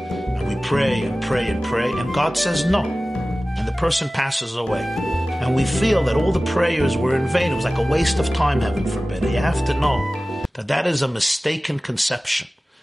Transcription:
Already playing: upright bass E2, flute F#5
0.10 upright piano G3 B3 D4 F#4, high bongo, high conga
0.25 upright bass B1, high bongo, high conga
0.41 upright piano G3 B3 D4 F#4, flute G5, high bongo, high conga, claves
0.56 flute A5, high bongo, high conga
0.71 upright bass A1, flute B5, high bongo, low bongo, high conga
0.86 flute A5, high bongo, high conga
1.01 upright piano B3 C4 D4 G4, high bongo, high conga, claves
1.10 flute F#5
1.15 flute G5, high conga
1.32 high bongo, high conga
1.47 upright bass D2, upright piano B3 C4 D4 G4, high bongo, high conga, claves
1.62 flute B5, high bongo, high conga
1.69 upright piano B3 C4 E4 F#4
1.76 flute C6, high bongo, high conga
1.92 upright bass G1, upright piano B3 C4 E4 F#4, flute D6, high bongo, low bongo, high conga, claves
2.06 flute C6, high bongo, high conga
2.23 upright piano A3 B3 D4 F#4, high bongo, high conga
2.36 flute D5, high conga, claves
2.53 upright piano A3 B3 D4 F#4, high bongo, high conga
2.69 upright bass D2, high bongo, high conga
2.83 upright piano A3 B3 D4 F#4, flute F#5, high bongo, high conga, claves
3.01 high bongo, high conga
3.14 upright bass B1, high bongo, low bongo, high conga
3.30 high bongo, high conga
3.44 flute G5
3.74 flute F5
3.90 flute E5
4.66 upright bass A1, upright piano B3 C4 E4 G4, flute G5, high bongo, high conga
4.83 high conga, claves
4.97 flute A5, high bongo, high conga
5.04 upright piano B3 C4 E4 G4
5.12 upright bass E2, high bongo
5.27 flute F#5, high bongo, high conga, claves
5.43 upright piano B3 C4 E4 G4, high bongo, high conga
5.58 upright bass C2, high bongo, low bongo, high conga
5.73 upright piano B3 C4 E4 G4, flute E5, high bongo, high conga
5.89 high bongo, claves
6.05 high conga
6.11 upright piano A#3 D4 E4 A4
6.19 high bongo, high conga
6.33 upright bass E2, high bongo, high conga, claves
6.41 upright piano A#3 D4 E4 A4
6.49 high bongo, high conga
6.65 high bongo, high conga
6.79 upright bass F2, upright piano A#3 D4 E4 A4, high bongo, low bongo, high conga, claves
6.95 high bongo, high conga
7.10 upright piano A3 C4 E4 G4, flute G5, high bongo, high conga
7.26 high conga, claves
7.41 flute A5, high bongo, high conga
7.48 upright piano A3 C4 E4 A4
7.55 upright bass C2, high bongo, high conga
7.71 flute G5, high bongo, high conga, claves
7.86 upright piano A3 C4 E4 G4, high bongo, high conga
8.01 upright bass C#2, high bongo, low bongo, high conga
8.16 upright piano A3 C4 E4 G4, flute F5, high bongo, high conga
8.31 high bongo, high conga, claves
8.47 high conga
8.54 upright piano G#3 B3 F4 G4
8.62 high bongo, high conga
8.77 upright bass G#1, high bongo, high conga, claves
8.85 upright piano G#3 B3 F4 G#4
8.92 high bongo, high conga
9.07 high bongo, high conga
9.21 upright bass C2, upright piano G#3 B3 F4 G4, high bongo, low bongo, high conga, claves
9.38 high bongo, high conga
9.53 upright piano B3 D4 E4 G4, flute A5, high bongo, high conga
9.68 high conga, claves
9.83 flute B5, high bongo, high conga
9.90 upright piano B3 D4 E4 A4
9.98 upright bass G2, high bongo, high conga
10.14 flute A5, high bongo, high conga, claves
10.28 upright piano B3 D4 E4 F#4, high bongo, high conga

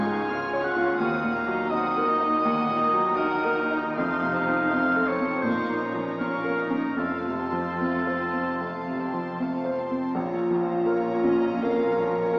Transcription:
Already playing: cello section C#2, double bass section C#2, grand piano C#2 G#2 G#3 F4 C#5, viola section D#4, violin section F4 F5 C#6, oboe G#5
0.07 grand piano G#3
0.28 viola section F4, grand piano F4, violin section G#4 C#5 F6
0.53 grand piano C#5
0.63 viola section C#4, violin section F4 F5 C#6, oboe F#5
0.76 grand piano F4
0.98 cello section D#2, double bass section D#2, grand piano D#2, viola section C4, violin section F#4 F#5 D#6, oboe F5
1.24 grand piano A#2
1.33 viola section A#3, violin section D#4 D#5 A#5
1.48 grand piano F#3
1.70 viola section C4, grand piano D#4, violin section F#4 F#5 D#6, oboe D#5
1.97 grand piano A#4
2.06 viola section A#3, violin section D#4 D#5 A#5
2.20 grand piano D#4
2.41 grand piano D#2, violin section F#4 F#5 D#6
2.69 grand piano A#2
2.78 violin section D#4 D#5 A#5
2.93 grand piano F#3
3.16 viola section D#4, grand piano D#4, violin section F#4 F#5 D#6, oboe A#4
3.44 grand piano A#4
3.56 violin section D#4 D#5 A#5
3.71 grand piano D#4
3.97 double bass section F1, cello section F2, grand piano F2, violin section A3 F5 C6, oboe F5
4.23 grand piano C3
4.35 violin section C4 C5 A5
4.48 grand piano F3
4.71 violin section A3 F5 C6, grand piano C4
4.96 grand piano A4
5.07 violin section C4 C5 A5, oboe C#5
5.20 grand piano C4
5.43 double bass section A#1, grand piano A#2, cello section A#2, violin section A#3 F5 C#6, viola section D#4, oboe C5
5.69 grand piano A#3
5.82 violin section C#4 C#5 A#5
5.94 grand piano F3
6.18 violin section A#3 F5 C#6, viola section C#4, grand piano C#4, oboe A#4
6.44 grand piano A#4
6.57 violin section C#4 C#5 A#5, viola section D#4
6.71 grand piano C#4
6.97 double bass section F1, grand piano F2, cello section F2, violin section A3 F5 A5, viola section F4, oboe A4
7.26 grand piano C3
7.39 violin section C4 A5 C6
7.52 grand piano F3
7.80 violin section A3 F5 A5, grand piano C4
8.07 grand piano C5
8.20 violin section C4 A5 C6
8.33 grand piano C4
8.61 grand piano F2, violin section A3 F5 A5
8.87 grand piano C3
9.01 violin section C4 A5 C6
9.14 grand piano F3
9.40 violin section A3 F5 A5, grand piano C4
9.65 grand piano C5
9.77 violin section C4 A5 C6
9.91 grand piano C4
10.14 grand piano A#1, double bass section A#1, cello section A#2, viola section C#4 F4, french horn section F4, violin section C#5 A#5
10.51 grand piano F3, violin section C5
10.86 grand piano A#4, violin section C#5
11.24 grand piano C#4, violin section D#5
11.62 grand piano F2, french horn section A#4, violin section F5
11.99 grand piano F3, violin section C#5
12.33 grand piano A#4

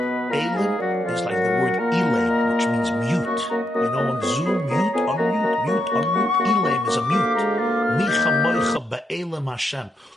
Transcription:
Already playing: bassoon B2, french horn B3, oboe B4, clarinet D#5, flute B5
0.29 bassoon A#2, french horn A#3, oboe A#4, clarinet F5, flute A#5
0.53 bassoon G#2, french horn G#3, oboe G#4, flute G#5
0.78 bassoon F#2, french horn F#3, oboe F#4, clarinet D5, flute F#5
1.04 bassoon F2, french horn F3, oboe F4, flute F5
1.29 bassoon F#2, french horn F#3, oboe F#4, clarinet A#4, flute F#5
1.78 bassoon A#2, french horn A#3, oboe A#4, clarinet F#5, flute A#5
2.29 clarinet D#5
2.78 clarinet D#5
3.25 bassoon F#2, french horn A#3, oboe F#4, flute C#6
3.49 bassoon F#2, french horn A#3, oboe F#4, flute A#5
3.74 bassoon F#2, french horn A#3, oboe F#4, flute D#6
3.97 bassoon F#2, french horn A#3, oboe F#4
4.21 bassoon F2, french horn B3, oboe G#4, clarinet C#5, flute C#6
4.46 bassoon F2, french horn B3, oboe G#4, flute B5
4.69 bassoon F2, french horn B3, oboe G#4, flute A#5
4.94 bassoon F2, french horn B3, oboe G#4, flute G#5
5.18 bassoon F#2, french horn A#3, oboe F#4, clarinet D#5, flute A#5
5.43 bassoon F#2, french horn A#3, oboe F#4
5.67 bassoon F#2, french horn A#3, oboe F#4, clarinet C#5, flute C#6
5.91 bassoon F#2, french horn A#3, oboe F#4
6.14 bassoon F#2, french horn A#3, oboe F#4, clarinet F#5
6.39 bassoon F#2, french horn A#3, oboe F#4
6.63 bassoon F#2, french horn A#3, oboe F#4
6.87 bassoon F#2, french horn A#3, oboe F#4, flute D6
7.10 bassoon D2, french horn A#3, oboe G4, clarinet F5
7.36 french horn G#3, flute A#5
7.58 french horn A#3, oboe F4, clarinet F5, flute D6
7.83 flute F6
8.06 bassoon D#2, french horn A#3, oboe G4, clarinet D#5, flute G6
8.54 bassoon F2, oboe G4, clarinet C5, flute D#6

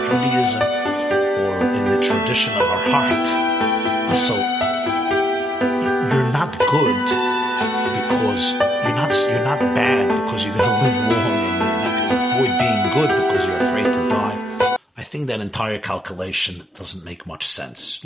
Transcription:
Already playing: upright piano A3 B3 F#4 B4, violin section D5
0.11 upright piano B3, violin section F#5
0.61 upright piano D5
0.85 upright piano D4
1.11 upright piano G4
1.61 upright piano B3
1.86 upright piano G4
2.10 upright piano A3, violin section E5
2.60 upright piano B4
2.86 upright piano B3
3.10 upright piano E4, violin section G5
3.61 upright piano A3
3.85 upright piano E4
4.11 upright piano B3, violin section F#5
4.61 upright piano E5
4.86 upright piano E4, violin section G5
5.11 upright piano G4
5.61 upright piano B3
5.86 upright piano G4
6.11 upright piano A3
6.60 upright piano B4, violin section B5
6.86 upright piano B3
7.10 upright piano F#4, violin section A5
7.60 upright piano A3, violin section F#5
7.85 upright piano F#4
8.09 upright piano B3, violin section G5
8.60 upright piano D5
8.85 upright piano D4
9.10 upright piano G4
9.60 upright piano B3
9.85 upright piano G4
10.10 upright piano A3
10.59 upright piano B4, violin section F#5
10.85 upright piano B3
11.11 upright piano E4, violin section E5
11.61 upright piano A3
11.86 upright piano E4, violin section G5
12.10 upright piano B3, violin section F#5
12.60 upright piano E5
12.84 upright piano E4
13.09 upright piano G4
13.35 upright piano F#4
13.60 upright piano B3
13.85 upright piano B3
14.10 upright piano A3
14.60 upright piano B4, violin section F#5

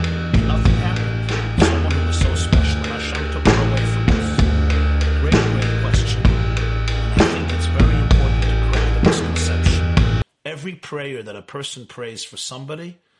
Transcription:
Already playing: upright bass E2
0.04 ride
0.34 upright bass A1, kick, ride
0.65 upright bass A1, kick, ride
0.96 ride
1.29 snare, ride
1.58 upright bass E2, snare, ride
1.90 ride
2.21 kick, ride
2.53 upright bass D2, kick, ride
2.84 ride
3.15 ride
3.45 upright bass A1, snare, ride
3.77 ride
4.08 upright bass D2, kick, snare, ride
4.38 upright bass D2, kick, ride
4.70 ride
5.01 ride
5.32 upright bass A1, snare, ride
5.62 ride
5.94 kick, ride
6.25 upright bass A1, kick, ride
6.57 ride
6.88 ride
7.17 upright bass E2, snare, ride
7.49 ride
7.79 upright bass A1, kick, ride
8.10 upright bass A1, kick, ride
8.42 ride
8.73 snare, ride
9.03 upright bass E2, snare, ride
9.36 ride
9.66 kick, ride
9.97 upright bass A1, kick, ride

